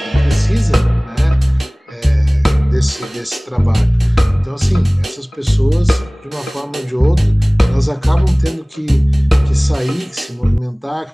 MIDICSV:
0, 0, Header, 1, 3, 480
1, 0, Start_track
1, 0, Tempo, 858369
1, 1853, Time_signature, 4, 2, 24, 8
1, 5916, End_track
2, 0, Start_track
2, 0, Title_t, "Fingered electric bass"
2, 0, Program_c, 0, 33
2, 77, Note_on_c, 0, 37, 102
2, 169, Note_off_c, 0, 37, 0
2, 175, Note_on_c, 0, 32, 85
2, 399, Note_off_c, 0, 32, 0
2, 418, Note_on_c, 0, 34, 86
2, 548, Note_off_c, 0, 34, 0
2, 658, Note_on_c, 0, 36, 86
2, 881, Note_off_c, 0, 36, 0
2, 1143, Note_on_c, 0, 37, 86
2, 1364, Note_off_c, 0, 37, 0
2, 1378, Note_on_c, 0, 37, 96
2, 1601, Note_off_c, 0, 37, 0
2, 2001, Note_on_c, 0, 30, 96
2, 2091, Note_off_c, 0, 30, 0
2, 2102, Note_on_c, 0, 34, 85
2, 2323, Note_off_c, 0, 34, 0
2, 2339, Note_on_c, 0, 30, 87
2, 2468, Note_off_c, 0, 30, 0
2, 2581, Note_on_c, 0, 30, 83
2, 2803, Note_off_c, 0, 30, 0
2, 3060, Note_on_c, 0, 32, 89
2, 3282, Note_off_c, 0, 32, 0
2, 3916, Note_on_c, 0, 37, 102
2, 4008, Note_off_c, 0, 37, 0
2, 4016, Note_on_c, 0, 32, 87
2, 4239, Note_off_c, 0, 32, 0
2, 4253, Note_on_c, 0, 34, 90
2, 4384, Note_off_c, 0, 34, 0
2, 4497, Note_on_c, 0, 36, 85
2, 4719, Note_off_c, 0, 36, 0
2, 4975, Note_on_c, 0, 37, 86
2, 5198, Note_off_c, 0, 37, 0
2, 5212, Note_on_c, 0, 37, 98
2, 5436, Note_off_c, 0, 37, 0
2, 5832, Note_on_c, 0, 30, 106
2, 5916, Note_off_c, 0, 30, 0
2, 5916, End_track
3, 0, Start_track
3, 0, Title_t, "Drums"
3, 172, Note_on_c, 9, 42, 82
3, 228, Note_off_c, 9, 42, 0
3, 315, Note_on_c, 9, 42, 54
3, 371, Note_off_c, 9, 42, 0
3, 412, Note_on_c, 9, 37, 98
3, 413, Note_on_c, 9, 36, 98
3, 413, Note_on_c, 9, 42, 84
3, 468, Note_off_c, 9, 37, 0
3, 469, Note_off_c, 9, 36, 0
3, 469, Note_off_c, 9, 42, 0
3, 656, Note_on_c, 9, 42, 70
3, 712, Note_off_c, 9, 42, 0
3, 791, Note_on_c, 9, 42, 54
3, 847, Note_off_c, 9, 42, 0
3, 895, Note_on_c, 9, 42, 77
3, 951, Note_off_c, 9, 42, 0
3, 1131, Note_on_c, 9, 42, 69
3, 1187, Note_off_c, 9, 42, 0
3, 1271, Note_on_c, 9, 42, 46
3, 1327, Note_off_c, 9, 42, 0
3, 1370, Note_on_c, 9, 42, 92
3, 1371, Note_on_c, 9, 37, 115
3, 1372, Note_on_c, 9, 36, 105
3, 1426, Note_off_c, 9, 42, 0
3, 1427, Note_off_c, 9, 37, 0
3, 1428, Note_off_c, 9, 36, 0
3, 1613, Note_on_c, 9, 46, 74
3, 1669, Note_off_c, 9, 46, 0
3, 1755, Note_on_c, 9, 42, 44
3, 1811, Note_off_c, 9, 42, 0
3, 1854, Note_on_c, 9, 42, 88
3, 1910, Note_off_c, 9, 42, 0
3, 2096, Note_on_c, 9, 42, 83
3, 2152, Note_off_c, 9, 42, 0
3, 2238, Note_on_c, 9, 42, 55
3, 2294, Note_off_c, 9, 42, 0
3, 2334, Note_on_c, 9, 36, 102
3, 2336, Note_on_c, 9, 37, 103
3, 2337, Note_on_c, 9, 42, 79
3, 2390, Note_off_c, 9, 36, 0
3, 2392, Note_off_c, 9, 37, 0
3, 2393, Note_off_c, 9, 42, 0
3, 2578, Note_on_c, 9, 42, 72
3, 2634, Note_off_c, 9, 42, 0
3, 2713, Note_on_c, 9, 42, 52
3, 2768, Note_off_c, 9, 42, 0
3, 2818, Note_on_c, 9, 42, 76
3, 2873, Note_off_c, 9, 42, 0
3, 3057, Note_on_c, 9, 42, 68
3, 3113, Note_off_c, 9, 42, 0
3, 3197, Note_on_c, 9, 42, 44
3, 3253, Note_off_c, 9, 42, 0
3, 3293, Note_on_c, 9, 36, 103
3, 3297, Note_on_c, 9, 42, 91
3, 3298, Note_on_c, 9, 37, 117
3, 3348, Note_off_c, 9, 36, 0
3, 3353, Note_off_c, 9, 42, 0
3, 3354, Note_off_c, 9, 37, 0
3, 3531, Note_on_c, 9, 46, 81
3, 3587, Note_off_c, 9, 46, 0
3, 3671, Note_on_c, 9, 42, 48
3, 3727, Note_off_c, 9, 42, 0
3, 3767, Note_on_c, 9, 42, 88
3, 3823, Note_off_c, 9, 42, 0
3, 4011, Note_on_c, 9, 42, 81
3, 4067, Note_off_c, 9, 42, 0
3, 4148, Note_on_c, 9, 42, 53
3, 4204, Note_off_c, 9, 42, 0
3, 4248, Note_on_c, 9, 37, 90
3, 4249, Note_on_c, 9, 42, 77
3, 4250, Note_on_c, 9, 36, 99
3, 4304, Note_off_c, 9, 37, 0
3, 4305, Note_off_c, 9, 42, 0
3, 4306, Note_off_c, 9, 36, 0
3, 4491, Note_on_c, 9, 42, 70
3, 4547, Note_off_c, 9, 42, 0
3, 4624, Note_on_c, 9, 42, 56
3, 4680, Note_off_c, 9, 42, 0
3, 4729, Note_on_c, 9, 42, 77
3, 4785, Note_off_c, 9, 42, 0
3, 4966, Note_on_c, 9, 42, 67
3, 5022, Note_off_c, 9, 42, 0
3, 5106, Note_on_c, 9, 42, 45
3, 5162, Note_off_c, 9, 42, 0
3, 5208, Note_on_c, 9, 36, 105
3, 5208, Note_on_c, 9, 42, 90
3, 5209, Note_on_c, 9, 37, 122
3, 5263, Note_off_c, 9, 42, 0
3, 5264, Note_off_c, 9, 36, 0
3, 5265, Note_off_c, 9, 37, 0
3, 5448, Note_on_c, 9, 46, 72
3, 5504, Note_off_c, 9, 46, 0
3, 5593, Note_on_c, 9, 42, 47
3, 5649, Note_off_c, 9, 42, 0
3, 5687, Note_on_c, 9, 42, 89
3, 5743, Note_off_c, 9, 42, 0
3, 5916, End_track
0, 0, End_of_file